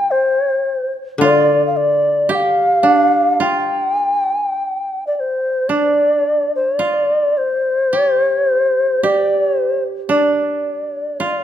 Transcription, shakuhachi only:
0.00 0.12 G5 loud
0.11 0.92 C5 medium
1.23 1.65 D5 medium
1.67 1.78 F5 soft
1.76 2.32 D5 medium
2.31 3.43 F5 medium
2.31 2.36 G5 medium
3.42 4.03 G5 medium
4.03 4.15 G#5 medium
4.15 4.36 G5 medium
4.36 4.48 G#5 medium
4.48 5.06 G5 medium
5.07 5.15 D5 soft
5.15 5.21 D5 medium
5.20 5.71 C5 medium
5.69 6.52 D5 medium
6.55 6.78 C5 medium
6.78 7.39 D5 medium
7.37 7.96 C5 medium
7.96 8.11 C#5 medium
8.11 8.29 C5 medium
8.29 8.44 C#5 medium
8.44 9.05 C5 medium
9.04 9.56 D5 medium
9.56 9.84 C5 medium
10.10 11.43 D5 medium

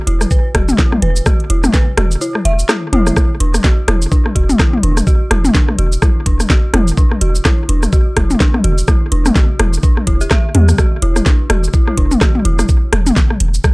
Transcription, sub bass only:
0.07 0.25 E1 medium
0.55 0.73 E1 loud
1.02 1.20 E1 loud
1.50 1.68 E1 loud
1.98 2.16 E1 loud
2.45 2.63 E1 medium
2.93 3.11 E1 medium
3.40 3.58 E1 loud
3.88 4.06 E1 loud
4.36 4.54 E1 loud
4.83 5.01 E1 loud
5.31 5.49 E1 loud
5.78 5.97 E1 loud
6.26 6.44 E1 loud
6.73 6.92 E1 loud
7.21 7.39 E1 loud
7.69 7.87 E1 loud
8.17 8.35 E1 loud
8.64 8.82 E1 loud
9.12 9.30 E1 loud
9.59 9.78 E1 medium
10.07 10.25 E1 medium
10.55 10.73 E2 loud
11.02 11.21 E1 loud
11.50 11.68 E1 loud
11.97 12.16 E1 loud
12.45 12.63 E1 loud
12.93 13.11 E1 loud
13.40 13.59 E1 medium

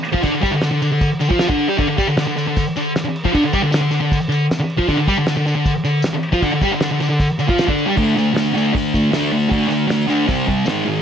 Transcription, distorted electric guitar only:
0.12 0.22 F3 medium
0.12 0.23 F4 loud
0.22 0.30 D3 medium
0.22 0.33 D4 loud
0.31 0.42 D3 medium
0.41 0.51 G3 medium
0.41 0.52 G4 medium
0.51 0.60 D3 medium
0.61 0.69 D3 medium
0.71 0.81 D3 medium
0.82 0.90 D3 medium
0.91 1.07 D3 medium
1.20 1.29 D3 medium
1.29 1.48 F3 medium
1.29 1.49 F4 loud
1.48 1.68 D3 medium
1.48 1.68 D4 loud
1.68 1.78 G3 medium
1.68 1.78 G4 loud
1.77 1.87 D3 medium
1.77 1.88 D4 loud
1.88 1.98 D3 medium
1.97 2.07 G3 medium
1.97 2.07 G4 loud
2.07 2.16 D3 medium
2.17 2.25 D3 medium
2.27 2.35 D3 medium
2.36 2.46 D3 medium
2.47 2.62 D3 medium
2.77 2.91 D3 medium
3.04 muted distorted electric guitar stroke medium
3.24 3.32 F3 medium
3.24 3.33 F4 loud
3.33 3.42 D3 medium
3.33 3.43 D4 loud
3.44 3.53 D3 medium
3.53 3.62 G3 medium
3.53 3.62 G4 loud
3.62 3.70 D3 medium
3.71 3.80 D3 medium
3.81 3.90 D3 medium
3.91 3.99 D3 medium
4.00 4.16 D3 medium
4.29 4.45 D3 medium
4.59 muted distorted electric guitar stroke medium
4.77 4.87 F3 medium
4.77 4.87 F4 loud
4.88 4.97 D3 medium
4.88 4.97 D4 loud
4.98 5.07 D3 medium
5.07 5.16 G3 medium
5.07 5.17 G4 medium
5.17 5.26 D3 medium
5.27 5.35 D3 medium
5.37 5.45 D3 medium
5.46 5.54 D3 medium
5.56 5.71 D3 medium
5.85 6.00 D3 medium
6.13 muted distorted electric guitar stroke medium
6.32 6.41 F3 medium
6.32 6.42 F4 loud
6.42 6.51 D3 loud
6.42 6.52 D4 loud
6.52 6.62 D3 medium
6.62 6.71 G3 medium
6.62 6.72 G4 medium
6.71 6.79 D3 medium
6.80 6.90 D3 medium
6.91 6.99 D3 medium
7.00 7.08 D3 medium
7.09 7.25 D3 medium
7.39 7.47 D3 medium
7.48 7.66 F3 medium
7.48 7.68 F4 medium
7.67 7.86 D3 medium
7.67 7.87 D4 loud
7.86 7.96 G3 medium
7.86 7.96 G4 loud
7.96 8.15 D3 medium
7.96 8.15 A3 medium
7.96 8.15 D4 medium
8.16 8.32 D3 medium
8.16 8.33 A3 medium
8.33 8.52 D3 medium
8.33 8.52 A3 medium
8.54 8.72 D3 medium
8.54 8.72 A3 medium
8.54 8.74 D4 medium
8.73 8.91 D3 medium
8.73 8.91 A3 medium
8.94 9.11 D3 medium
8.94 9.11 A3 medium
9.12 9.31 D3 medium
9.12 9.31 A3 medium
9.12 9.32 D4 medium
9.32 9.48 D3 medium
9.32 9.50 A3 medium
9.49 9.67 D3 medium
9.49 9.68 A3 loud
9.49 9.70 D4 medium
9.68 9.87 D3 medium
9.68 9.87 A3 medium
9.88 10.06 D3 medium
9.88 10.07 A3 medium
10.08 10.27 D3 medium
10.08 10.27 A3 medium
10.08 10.27 D4 loud
10.27 10.45 C3 medium
10.27 10.46 G3 loud
10.27 10.47 C4 loud
10.47 10.65 C3 medium
10.47 10.65 G3 medium
10.65 10.84 G#2 medium
10.65 10.84 D#3 medium
10.65 10.86 G#3 medium
10.85 11.01 G#2 medium
10.85 11.01 D#3 medium

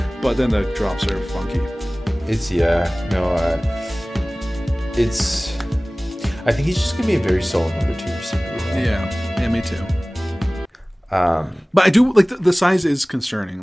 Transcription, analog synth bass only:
0.24 0.45 G1 loud
0.50 0.71 G1 loud
0.76 0.97 G1 medium
1.02 1.23 G1 medium
1.28 1.49 G1 medium
1.55 1.65 G1 loud
1.81 2.01 G1 medium
2.07 2.27 D2 medium
2.33 2.53 G1 medium
2.59 2.79 A1 loud
2.85 3.05 A1 medium
3.11 3.32 A1 medium
3.37 3.58 A1 medium
3.63 3.74 A1 medium
3.89 4.00 A1 medium
4.15 4.26 A1 loud
4.41 4.62 A1 loud
4.68 4.88 A1 loud
4.94 5.14 A1 medium
5.20 5.40 A1 medium
5.46 5.66 A1 medium
5.72 5.82 A1 loud
5.98 6.08 A1 medium
6.24 6.34 A1 medium
6.50 6.71 A1 loud
6.76 6.97 E2 loud
7.02 7.23 E2 loud
7.29 7.49 E2 medium
7.55 7.75 E2 medium
7.81 7.91 E2 loud
8.07 8.17 E2 medium
8.33 8.43 E2 loud
8.59 8.79 E2 loud
8.85 9.06 E2 loud
9.11 9.32 E2 medium
9.37 9.58 E2 medium
9.63 9.84 E2 medium
9.89 10.00 E2 medium
10.15 10.36 E2 medium
10.42 10.62 A#1 medium

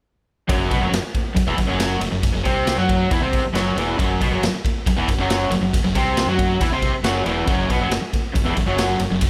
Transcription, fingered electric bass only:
0.49 0.69 F#1 medium
0.72 0.80 B1 loud
0.81 0.91 F#1 medium
0.92 1.02 F#1 medium
1.03 muted fingered electric bass stroke soft
1.36 1.46 F#1 medium
1.47 1.57 E1 medium
1.58 1.68 F#1 medium
1.69 1.99 F#1 medium
2.01 2.11 F#1 medium
2.12 2.32 F#1 medium
2.34 2.44 F#1 medium
2.46 2.76 C2 medium
2.78 3.08 F#2 loud
3.11 3.21 E2 medium
3.21 3.42 C2 loud
3.43 muted fingered electric bass stroke soft
3.54 3.74 F#1 medium
3.75 3.96 E1 loud
3.99 4.19 F#1 loud
4.21 4.31 B1 loud
4.31 4.41 F#1 medium
4.42 4.52 F#1 medium
4.53 muted fingered electric bass stroke soft
4.86 4.96 F#1 medium
4.96 5.06 E1 loud
5.08 5.17 F#1 medium
5.18 5.48 F#1 medium
5.50 5.60 F#1 medium
5.61 5.81 F#1 medium
5.84 5.94 F#1 medium
5.96 6.26 C2 medium
6.26 6.57 F#2 loud
6.61 6.70 E2 medium
6.71 6.91 C2 loud
6.93 muted fingered electric bass stroke soft
7.03 7.24 F#1 loud
7.26 7.46 E1 loud
7.47 7.68 F#1 medium
7.70 7.79 B1 medium
7.79 7.90 F#1 medium
7.91 8.01 F#1 medium
8.02 muted fingered electric bass stroke soft
8.36 8.45 F#1 medium
8.45 8.56 E1 loud
8.57 8.66 F#1 medium
8.67 8.98 F#1 medium
9.00 9.10 F#1 medium
9.11 9.30 F#1 medium

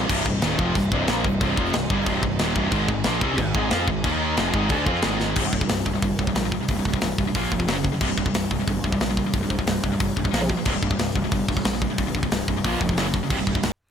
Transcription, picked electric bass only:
0.09 0.25 C1 loud
0.25 0.41 C1 medium
0.43 0.58 D#1 loud
0.59 0.74 F1 medium
0.75 0.90 C1 medium
0.91 1.07 C1 loud
1.08 1.24 A#1 loud
1.24 1.40 C1 medium
1.41 1.56 C1 loud
1.57 1.73 F1 loud
1.74 1.89 C1 medium
1.90 2.05 G1 medium
2.06 2.22 C1 medium
2.22 2.38 C1 medium
2.41 2.55 D#1 medium
2.56 2.71 C1 loud
2.72 2.88 G#1 medium
2.88 3.04 G#1 medium
3.06 3.21 A#1 loud
3.21 3.37 C2 loud
3.38 3.53 G#1 medium
3.55 3.70 G#1 loud
3.72 3.87 F2 loud
3.87 4.03 G#1 medium
4.04 4.35 D#2 loud
4.37 4.53 F1 loud
4.54 4.69 G#1 loud
4.70 4.86 D2 medium
4.86 5.02 F2 loud
5.04 5.35 G#1 medium
5.36 5.47 C1 medium
5.53 5.63 C1 medium
5.70 5.80 C1 medium
5.86 5.97 C1 medium
6.02 6.13 G1 medium
6.19 6.29 C1 medium
6.35 6.56 A#1 medium
6.68 6.79 C1 medium
6.85 6.96 C1 medium
7.02 7.12 C1 medium
7.18 7.29 C1 medium
7.35 7.45 A#1 medium
7.52 7.68 F1 medium
7.68 7.89 F#1 medium
8.01 8.11 C1 medium
8.18 8.28 C1 loud
8.34 8.44 C1 medium
8.51 8.61 C1 medium
8.67 8.78 G1 medium
8.84 8.95 C1 medium
9.01 9.21 A#1 medium
9.33 9.44 C1 medium
9.50 9.61 C1 medium
9.67 9.77 C1 medium
9.84 9.94 C1 medium
10.00 10.10 G1 medium
10.17 10.27 C1 medium
10.33 10.54 A#1 medium
10.66 10.76 C1 medium
10.82 10.93 C1 medium
10.99 11.09 C1 medium
11.15 11.26 C1 medium
11.32 11.42 G1 medium
11.48 11.59 C1 medium
11.65 11.86 A#1 medium
11.98 12.09 C1 medium
12.15 12.25 C1 medium
12.31 12.42 C1 medium
12.48 12.59 C1 medium
12.64 12.75 A#1 medium
12.81 12.98 F1 medium
12.98 13.19 F#1 medium
13.30 13.41 C1 medium
13.47 13.58 C1 medium
13.63 13.72 C1 medium

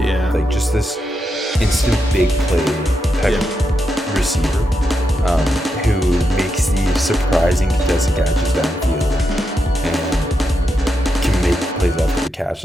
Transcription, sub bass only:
0.00 0.81 B1 medium
1.55 2.10 B1 loud
2.11 2.28 F#1 loud
2.30 2.47 A1 loud
2.49 2.57 B1 medium
2.86 2.94 B1 loud
3.60 3.77 F#1 loud
4.16 4.24 F#1 medium
4.35 4.51 B1 medium
4.53 5.08 B1 loud
5.09 5.26 F#1 loud
5.28 5.45 A1 loud
5.46 5.55 B1 medium
5.83 5.92 B1 loud
6.58 6.97 F#1 loud
6.95 7.04 D2 medium
7.14 7.50 F#1 medium
7.51 8.06 B1 loud
8.08 8.24 F#1 loud
8.26 8.43 A1 loud
8.45 8.53 B1 medium
8.82 8.90 B1 loud
9.57 9.73 F#1 loud
10.12 10.21 F#1 medium
10.31 10.48 B1 medium
10.50 11.04 B1 loud
11.05 11.22 F#1 loud
11.24 11.41 A1 loud
11.43 11.51 B1 medium
11.80 11.88 B1 loud

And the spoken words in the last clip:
Yeah. like just this instant big play type Yeah. receiver um, who makes these surprising contested catches downfield and can make plays after the catch.